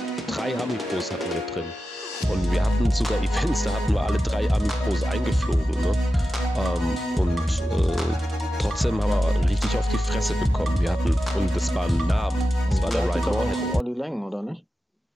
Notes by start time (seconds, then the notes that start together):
Already playing: B3 D#4 F#4 B4 D#5 F#5 A#5, riser
0.08 closed hi-hat
0.18 kick, snare, closed hi-hat
0.39 B3 B4 D#5 F#5 A#5, snare, closed hi-hat
0.57 C#4 D#4 F4 G#4 A#4 C#5 F5 G#5, kick, snare, closed hi-hat
0.61 A#4
0.70 D#5, snare
0.80 snare, closed hi-hat
0.90 snare, closed hi-hat
1.00 C#5, kick, snare, closed hi-hat
1.11 snare
1.19 C#4 F4 G#4 A#4, snare, closed hi-hat
1.26 closed hi-hat
1.31 F5, snare, closed hi-hat
1.36 closed hi-hat
1.41 reverse cymbal
2.03 high tom
2.13 mid tom
2.23 G#1 G#3 G#4 B4 D#5 F#5 A#5, kick, closed hi-hat, crash, impact
2.44 closed hi-hat
2.54 D#5, closed hi-hat
2.65 closed hi-hat
2.85 F5, kick, closed hi-hat
2.90 closed hi-hat
2.95 closed hi-hat
3.01 closed hi-hat
3.06 clap, closed hi-hat
3.16 F#5
3.26 closed hi-hat
3.37 closed hi-hat, high woodblock
3.47 closed hi-hat
3.67 G#3 G#4 B4 F#5 A#5, open hi-hat
3.88 B1 B3 B4 C#5 D#5 A#5, kick, closed hi-hat
3.98 D#5
4.09 closed hi-hat, high woodblock
4.19 kick, closed hi-hat
4.29 C#5, closed hi-hat
4.50 kick, closed hi-hat
4.55 closed hi-hat
4.60 D#5, closed hi-hat
4.65 closed hi-hat
4.70 clap, closed hi-hat
4.81 D#5
4.91 closed hi-hat
5.01 closed hi-hat
5.11 D#5, closed hi-hat
5.32 B1 B3 B4 D#5 F#5 A#5, kick, open hi-hat
5.42 high woodblock
5.52 B3 B4 D#5 F#5 A#5, kick, closed hi-hat
5.73 closed hi-hat
5.83 D#5, closed hi-hat
5.93 closed hi-hat
6.14 F5, kick, closed hi-hat
6.19 closed hi-hat
6.24 closed hi-hat
6.30 closed hi-hat
6.35 clap, closed hi-hat
6.45 F#5
6.55 closed hi-hat
6.66 closed hi-hat, high woodblock
6.76 closed hi-hat
6.96 B3 B4 D#5 F#5 A#5, open hi-hat
7.17 D#2 D#4 A#4 C#5 F5 G#5, kick, closed hi-hat
7.27 D#5
7.37 closed hi-hat, high woodblock
7.48 kick, closed hi-hat
7.58 C#5, closed hi-hat
7.78 kick, closed hi-hat
7.83 closed hi-hat
7.88 F5, closed hi-hat
7.94 closed hi-hat
7.99 clap, closed hi-hat
8.10 F#5
8.19 closed hi-hat
8.30 closed hi-hat
8.40 A#5, closed hi-hat
8.60 D#4 A#4 C#5 F5 G#5, kick, open hi-hat
8.71 high woodblock
8.81 G#1 G#3 G#4 B4 D#5 F#5 A#5, kick, closed hi-hat
9.02 closed hi-hat
9.12 D#5, closed hi-hat
9.22 closed hi-hat
9.43 F5, kick, closed hi-hat
9.48 closed hi-hat
9.53 closed hi-hat
9.58 closed hi-hat
9.63 clap, closed hi-hat
9.74 F#5
9.84 closed hi-hat
9.94 closed hi-hat, high woodblock
10.04 closed hi-hat
10.25 G#3 G#4 B4 F#5 A#5, open hi-hat
10.45 B1 B3 B4 C#5 D#5 A#5, kick, closed hi-hat
10.56 D#5
10.66 closed hi-hat, high woodblock
10.76 kick, closed hi-hat
10.86 C#5, closed hi-hat
11.07 kick, closed hi-hat
11.12 closed hi-hat
11.17 D#5, closed hi-hat
11.22 closed hi-hat
11.27 clap, closed hi-hat
11.38 D#5
11.48 closed hi-hat
11.58 closed hi-hat
11.69 D#5, closed hi-hat
11.89 B1 B3 B4 D#5 F#5 A#5, kick, open hi-hat
12.00 high woodblock
12.09 B3 B4 D#5 F#5 A#5, kick, closed hi-hat
12.30 closed hi-hat
12.40 F#5, closed hi-hat
12.51 closed hi-hat
12.71 G#5, kick, closed hi-hat
12.76 closed hi-hat
12.82 closed hi-hat
12.87 closed hi-hat
12.92 clap, closed hi-hat
13.02 A#5
13.13 closed hi-hat
13.23 closed hi-hat, high woodblock
13.33 closed hi-hat
13.54 B3 B4 D#5 F#5 A#5, open hi-hat
13.74 D#2 D#4 A#4 C#5 F5 G#5, kick, closed hi-hat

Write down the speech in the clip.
Drei Ami-Pros hatten wir drin. Und wir hatten sogar Events, da hatten wir alle drei Ami-Pros eingeflogen. Ne? Ähm, und äh, trotzdem haben wir richtig auf die Fresse bekommen. Wir hatten, und das war ein Name, das war der Ryan Moorhead. Olli Lang, oder nicht?